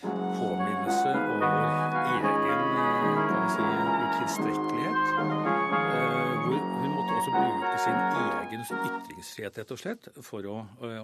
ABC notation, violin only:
X:1
M:4/4
L:1/8
Q:1/4=111
K:F#
V:1 name="Violin"
f4 g4 | b4 a4 | ^b4 c'4 | a6 g2 |
a z6 z |]